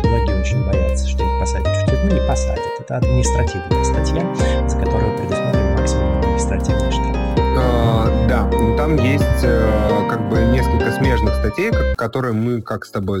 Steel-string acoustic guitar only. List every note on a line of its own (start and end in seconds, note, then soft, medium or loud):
0.04 0.23 A#4 loud
0.28 0.70 D5 medium
0.73 0.92 C5 medium
1.19 1.62 A#4 medium
1.65 1.83 D#5 medium
1.88 2.06 D5 loud
2.10 2.53 C5 medium
2.56 2.75 A#4 medium
3.02 3.21 C5 medium
3.25 3.44 A#4 medium
3.47 3.66 G4 medium
3.71 3.90 A#4 loud
3.94 4.37 D5 medium
4.40 4.58 C5 medium
4.86 5.29 A#4 medium
5.32 5.50 D#5 medium
5.54 5.72 D5 medium
5.77 6.20 C5 medium
6.22 6.41 A#4 medium
6.69 6.87 C5 medium
6.92 7.10 A#4 medium
7.14 7.33 G#4 medium
7.37 7.56 A#4 medium
7.60 8.03 D5 medium
8.05 8.24 C5 medium
8.52 8.95 A#4 medium
8.98 9.16 D#5 medium
9.21 9.39 D5 loud
9.43 9.86 C5 medium
9.89 10.08 A#4 medium
10.35 10.54 C5 medium
10.58 10.76 A#4 medium
10.80 10.99 G4 medium
11.04 11.22 A#4 loud
11.27 11.70 D5 medium
11.73 11.91 C5 medium